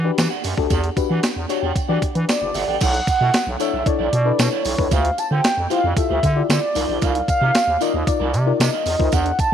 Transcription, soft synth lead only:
2.29 2.78 D5 medium
2.82 3.06 F#5 loud
3.09 3.57 F#5 loud
3.61 3.89 E5 medium
3.87 4.41 D5 loud
4.40 4.94 C#5 loud
4.92 5.20 F5 loud
5.19 5.32 A5 loud
5.32 5.68 G5 medium
5.71 5.95 F5 loud
5.97 6.46 E5 loud
6.50 7.05 D5 loud
7.03 7.29 F5 loud
7.30 7.83 F5 loud
7.82 8.10 D#5 loud
8.08 8.62 D5 loud
8.61 9.15 D#5 loud
9.13 9.39 F#5 loud
9.40 9.54 A5 loud

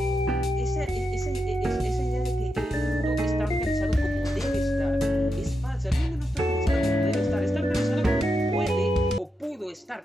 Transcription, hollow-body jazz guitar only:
0.27 0.42 E3 medium
0.27 0.42 B3 medium
0.27 0.42 D4 medium
0.27 0.42 G4 medium
1.65 1.79 E3 medium
1.65 1.79 A#3 medium
1.65 1.79 C#4 medium
2.57 3.14 A3 medium
2.57 3.15 D#4 medium
2.57 3.15 G#4 medium
3.18 3.45 A3 medium
3.18 3.45 D#4 medium
3.18 3.45 G#4 medium
5.01 5.46 E3 soft
5.01 5.47 A3 medium
5.01 5.47 C#4 medium
6.38 7.07 E3 medium
6.38 7.08 A4 medium
6.38 7.08 C#5 medium
8.04 8.18 G#3 medium
8.04 8.19 B3 medium
8.04 8.19 F#4 medium
8.04 8.19 A#4 medium

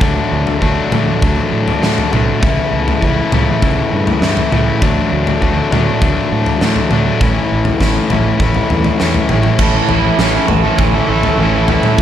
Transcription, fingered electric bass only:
0.01 0.19 D2 medium
0.32 0.50 D2 medium
0.61 0.79 D2 medium
0.91 1.09 D2 medium
1.22 1.40 D2 medium
1.52 1.70 A2 medium
1.82 2.00 A2 medium
2.14 2.31 C2 medium
2.43 2.60 C#2 medium
2.73 2.90 C#2 medium
3.02 3.20 C#2 medium
3.33 3.51 C#2 medium
3.62 3.80 C#2 medium
3.93 4.10 G2 medium
4.21 4.39 G2 medium
4.52 4.70 C#2 medium
4.82 5.00 D2 medium
5.12 5.30 D2 medium
5.42 5.60 D2 medium
5.72 5.90 D2 medium
6.02 6.20 D2 medium
6.32 6.50 A2 medium
6.62 6.80 A2 medium
6.92 7.09 D2 medium
7.21 7.39 A1 medium
7.52 7.70 A1 medium
7.81 7.99 A1 medium
8.12 8.30 A1 medium
8.40 8.58 A1 medium
8.71 8.89 E2 medium
9.01 9.19 E2 medium
9.30 9.48 A1 medium
9.59 9.79 A1 medium
9.89 10.09 A1 medium
10.18 10.38 A1 medium
10.49 10.69 A1 medium
10.79 10.99 A1 medium
11.08 11.28 A1 medium
11.38 11.77 A1 medium

